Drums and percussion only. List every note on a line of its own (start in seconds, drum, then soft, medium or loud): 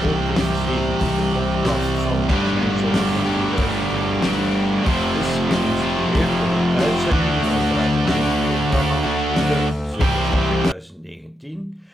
0.05 kick medium
0.36 snare loud
0.36 open hi-hat soft
1.01 kick medium
1.01 open hi-hat medium
1.65 snare medium
1.65 open hi-hat medium
2.29 kick medium
2.29 crash medium
2.45 snare soft
2.94 snare loud
2.94 open hi-hat medium
3.58 kick loud
3.58 open hi-hat medium
4.22 snare loud
4.22 open hi-hat medium
4.86 kick loud
4.86 open hi-hat medium
5.51 snare loud
5.51 open hi-hat medium
6.15 kick loud
6.15 open hi-hat medium
6.79 snare loud
6.79 open hi-hat medium
7.12 kick loud
7.44 open hi-hat medium
7.60 snare soft
8.07 snare loud
8.07 open hi-hat medium
8.72 kick medium
8.72 open hi-hat medium
9.36 snare medium
9.36 open hi-hat medium
10.01 kick loud
10.01 open hi-hat medium
10.33 kick medium
10.65 snare loud
10.65 open hi-hat medium